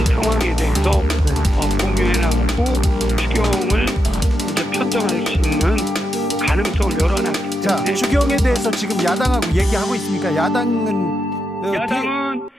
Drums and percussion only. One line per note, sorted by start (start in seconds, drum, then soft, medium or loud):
0.06 kick loud
0.06 closed hi-hat medium
0.06 ride medium
0.23 snare soft
0.23 closed hi-hat medium
0.23 ride medium
0.32 closed hi-hat soft
0.41 snare loud
0.41 closed hi-hat loud
0.41 ride medium
0.49 snare soft
0.58 closed hi-hat medium
0.58 open hi-hat medium
0.75 closed hi-hat loud
0.75 ride medium
0.84 closed hi-hat soft
0.93 kick medium
0.93 closed hi-hat medium
0.93 ride medium
1.10 snare loud
1.10 closed hi-hat medium
1.10 ride medium
1.19 kick loud
1.19 snare soft
1.27 closed hi-hat medium
1.27 ride medium
1.36 snare soft
1.36 closed hi-hat soft
1.45 kick loud
1.45 closed hi-hat medium
1.45 ride medium
1.53 snare soft
1.62 snare medium
1.62 closed hi-hat medium
1.62 ride medium
1.71 snare soft
1.71 closed hi-hat soft
1.79 snare loud
1.79 closed hi-hat loud
1.79 ride medium
1.97 closed hi-hat medium
1.97 ride medium
2.05 snare soft
2.14 closed hi-hat medium
2.14 ride medium
2.23 snare soft
2.23 closed hi-hat soft
2.31 closed hi-hat medium
2.31 ride medium
2.49 snare loud
2.49 closed hi-hat medium
2.49 ride medium
2.57 kick loud
2.66 snare medium
2.66 closed hi-hat medium
2.66 ride medium
2.75 closed hi-hat soft
2.83 kick loud
2.83 closed hi-hat medium
2.83 ride medium
3.01 snare medium
3.01 closed hi-hat medium
3.01 ride medium
3.09 closed hi-hat soft
3.18 snare loud
3.18 closed hi-hat loud
3.18 ride medium
3.27 snare soft
3.35 snare soft
3.35 closed hi-hat medium
3.35 ride medium
3.44 snare soft
3.53 snare loud
3.53 closed hi-hat medium
3.53 ride medium
3.61 closed hi-hat soft
3.70 kick medium
3.70 closed hi-hat medium
3.70 ride medium
3.87 snare loud
3.87 closed hi-hat medium
3.87 ride medium
3.96 kick loud
3.96 snare soft
4.05 closed hi-hat medium
4.05 ride medium
4.14 snare soft
4.14 closed hi-hat soft
4.22 kick loud
4.22 closed hi-hat medium
4.22 ride medium
4.31 snare soft
4.40 snare medium
4.40 closed hi-hat medium
4.40 ride medium
4.48 snare soft
4.48 closed hi-hat soft
4.57 snare loud
4.57 closed hi-hat medium
4.57 ride medium
4.74 closed hi-hat medium
4.74 ride medium
4.92 closed hi-hat medium
4.92 ride medium
5.00 snare soft
5.00 closed hi-hat soft
5.09 closed hi-hat medium
5.09 ride medium
5.26 snare loud
5.26 closed hi-hat medium
5.26 ride medium
5.35 kick loud
5.44 snare medium
5.44 closed hi-hat medium
5.44 ride medium
5.52 snare soft
5.52 closed hi-hat soft
5.61 kick loud
5.61 closed hi-hat medium
5.61 ride medium
5.78 snare soft
5.78 closed hi-hat medium
5.78 ride medium
5.87 closed hi-hat soft
5.96 snare loud
5.96 closed hi-hat medium
5.96 ride medium
6.04 snare soft
6.13 closed hi-hat medium
6.13 open hi-hat medium
6.30 closed hi-hat medium
6.30 ride medium
6.39 closed hi-hat soft
6.48 kick medium
6.48 closed hi-hat medium
6.48 ride medium
6.65 snare loud
6.65 closed hi-hat medium
6.65 ride medium
6.74 kick loud
6.74 snare soft
6.82 closed hi-hat medium
6.82 ride medium
6.91 snare soft
6.91 closed hi-hat soft
7.00 kick loud
7.00 closed hi-hat medium
7.00 ride medium
7.08 snare soft
7.17 snare medium
7.17 closed hi-hat medium
7.17 ride medium
7.26 snare soft
7.26 closed hi-hat soft
7.34 snare loud
7.34 closed hi-hat medium
7.34 ride medium
7.52 closed hi-hat medium
7.52 ride medium
7.69 closed hi-hat medium
7.69 ride medium
7.78 snare soft
7.78 closed hi-hat soft
7.86 closed hi-hat medium
7.86 ride medium
8.04 snare loud
8.04 closed hi-hat medium
8.04 ride medium
8.12 kick loud
8.21 snare medium
8.21 closed hi-hat medium
8.21 ride medium
8.30 snare soft
8.30 closed hi-hat soft
8.38 kick loud
8.38 closed hi-hat medium
8.38 ride medium
8.56 snare medium
8.56 closed hi-hat medium
8.56 ride medium
8.64 closed hi-hat soft
8.73 snare loud
8.73 closed hi-hat loud
8.73 ride medium
8.82 snare soft
8.90 closed hi-hat medium
8.90 open hi-hat medium
8.99 snare soft
9.08 snare loud
9.08 closed hi-hat medium
9.08 ride medium
9.16 closed hi-hat soft
9.25 kick medium
9.25 closed hi-hat medium
9.25 ride medium
9.34 closed hi-hat soft
9.42 snare loud
9.42 closed hi-hat medium
9.42 ride medium
9.51 kick loud
9.60 kick loud
9.60 crash medium